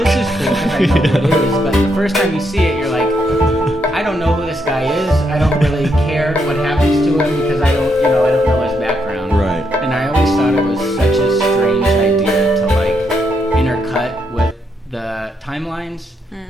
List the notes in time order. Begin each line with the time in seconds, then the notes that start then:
0.04 G2 G4 B4 D5 G5 B5, bombo low
0.26 B4 D5 B5, bombo rim
0.47 B4 D5 G5 B5, bombo rim
0.68 B4 D5 B5, bombo rim
0.88 G3 B3 D4 B4 D5 G5 B5, bombo low
1.12 B4 D5 B5
1.30 E4 G4 A4 B4 D5 G5 B5, bombo rim
1.52 G4 B4 D5 G5 B5
1.73 G3 B3 D4 G4 B4 D5 G5 B5, bombo low
1.93 B4 D5 B5
2.13 G4 B4 D5 G5 B5, bombo rim
2.35 B4 D5 B5
2.56 A2 E4 A4 E5 A5, bombo rim, bombo low
2.78 E4 A4 A5
2.98 E4 A4 C5 E5 A5, bombo rim
3.18 E4 A4 C5 E5 A5
3.39 A3 C4 E4 A4 C5 E5 A5, bombo low
3.61 E4 A4 A5
3.84 E4 A4 E5 A5, bombo rim
4.05 E4 A4 A5
4.25 A3 C4 E4 A4 E5 A5, bombo low
4.45 E4 A4 A5, bombo rim
4.66 E4 A4 C5 E5 A5, bombo rim
4.87 E4 A4 C5 E5 A5, bombo rim
5.07 D3 A4 D5 F5, bombo low
5.29 D5 F5, bombo rim
5.51 A4 D5 F5, bombo rim
5.73 D5 F5, bombo rim
5.92 A3 D4 F4 A4 D5 F5, bombo low
6.14 D5 F5
6.36 F4 A4 D5 F5, bombo rim
6.56 A4 D5 F5
6.77 A3 D4 F4 G4 A4 D5 F5, bombo low
6.97 D5 F5
7.18 A4 D5 F5, bombo rim
7.23 F4 A4
7.40 D5 F5
7.61 A2 E4 A4 E5 A5, bombo low
7.65 C5
7.82 E4 A4 A5, bombo rim
8.03 E4 A4 C5 E5 A5, bombo rim
8.24 E4 A4 C5 E5 A5, bombo rim
8.45 A3 C4 E4 A4 C5 E5 A5, bombo low
8.67 E4 A4 A5
8.88 E4 A4 E5 A5, bombo rim
9.09 E4 A4 A5
9.29 A3 C4 E4 A4 E5 A5, bombo low
9.49 E4 A4 A5
9.71 E4 A4 C5 E5 A5, bombo rim
9.93 E4 A4 C5 E5 A5
10.13 G2 D4 G4 B4 D5 G5 B5, bombo low
10.35 B4 D5 B5, bombo rim
10.55 B4 D5 G5 B5, bombo rim
10.77 E4 A4 B4 D5 B5, bombo rim
10.97 G3 B3 D4 G4 B4 D5 G5 B5, bombo low
11.18 B4 D5 B5
11.40 G4 B4 D5 G5 B5
11.62 G4 B4 D5 G5 B5
11.81 G4 B4 D5 G5 B5
11.85 G3 B3 D4, bombo low
12.02 B4 D5 B5
12.24 A4 B4 D5 G5 B5, bombo rim
12.46 B4 D5 B5
12.67 A2 E4 A4 C5 E5 A5, bombo rim, bombo low
12.88 E4 A4 A5
13.09 E4 A4 C5 E5 A5, bombo rim
13.31 E4 A4 C5 E5 A5
13.51 A3 C4 E4 A4 C5 E5 A5, bombo low
13.55 E4
13.75 E4 A4 A5, bombo rim
13.96 E4 A4 E5 A5, bombo rim
14.17 E4 A4 A5
14.38 A3 C4 E4 A4 E5 A5, bombo rim, bombo low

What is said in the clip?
Oh, this is cool because I know who it is. But the first time you see it, you're like, I don't know who this guy is. I don't really care what happens to him because I don't, you know, I don't know his background. Right. And I always thought it was such a strange idea to like intercut with the timelines.